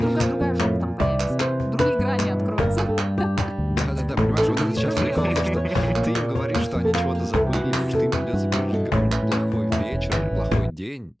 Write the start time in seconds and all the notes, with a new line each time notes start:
Already playing: A#2 F3 A#3 D4
0.00 A#4, cajon bass
0.20 F3, cajon bass, clap
0.40 F2 A#3
0.60 A2, cajon slap, clap
0.80 A#2
1.00 C2 C3 D5, cajon bass
1.20 E3, clap
1.30 C3
1.40 C5, cajon slap, clap
1.60 cajon bass
1.79 E3 B4, cajon bass, clap
1.99 G2
2.19 B2, cajon slap, clap
2.39 A2, cajon slap
2.58 G1 G2 G3 A#3 D4 A#4, cajon bass
2.79 G3, clap
2.89 G2 A4
2.98 G4, cajon slap, clap
3.18 G4, cajon bass, cajon slap
3.38 G3, cajon bass, clap
3.58 D2
3.77 cajon slap, clap
3.98 G2, cajon slap
4.17 A1 A2 A4, cajon bass
4.37 E3 A4, clap
4.48 A2
4.57 A3, cajon slap, clap
4.77 C#5, cajon bass
4.96 E3, cajon bass, clap
5.16 E2 D5
5.36 E3, cajon slap, clap
5.56 C#5
5.75 A#1 A#2 C#5, cajon bass
5.96 A#3, clap
6.05 A#2 D5
6.15 cajon slap, clap
6.35 C#5, cajon bass
6.55 A#3 A#4, cajon bass, clap
6.75 F2
6.85 A4
6.94 A#3 F4, cajon slap, clap
7.15 G4
7.33 C2 C3 E3 E4 A4, cajon bass
7.47 G4
7.54 E3 F#4, clap
7.64 C3
7.73 cajon slap, clap
7.93 A4, cajon bass
8.13 E3 G4, cajon bass, clap
8.33 G2 F#4
8.52 C3 G4, cajon slap, clap
8.72 B2 A4, cajon slap
8.92 A1 A2 E3 C#4, cajon bass
9.12 E3, clap
9.23 A2
9.32 C#4, cajon slap, clap
9.52 C#4, cajon bass, cajon slap
9.72 E3, cajon bass, clap
9.92 E1 C#4
10.11 G1 E3, cajon slap, clap
10.31 A1 C#4
10.51 A1, muted nylon-string guitar stroke, cajon bass